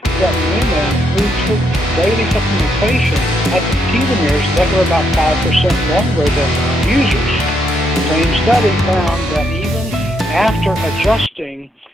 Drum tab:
CC |x-x-x-x-x-x-x-x-|x-x-x-x-x-x-x-x-|x-x-x-x-x-x-x-x-|x-x-x-x-x-x-----|
HH |----------------|----------------|----------------|----------------|
SD |--------o-------|-----o--o-------|--------o-------|--------o---o---|
T2 |----------------|----------------|----------------|--------------o-|
FT |----------------|----------------|----------------|---------------o|
BD |o---o---o---o---|o-o---o---o---o-|o---o---o---o---|o-o-------o-----|

CC |x---------------|
HH |--o-o-o-o-o-o-o-|
SD |--------o-------|
T2 |----------------|
FT |----------------|
BD |o-o-------o---o-|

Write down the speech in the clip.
that women who took daily supplementation had telomeres that were about 5% longer than non users. The same study found that even after adjusting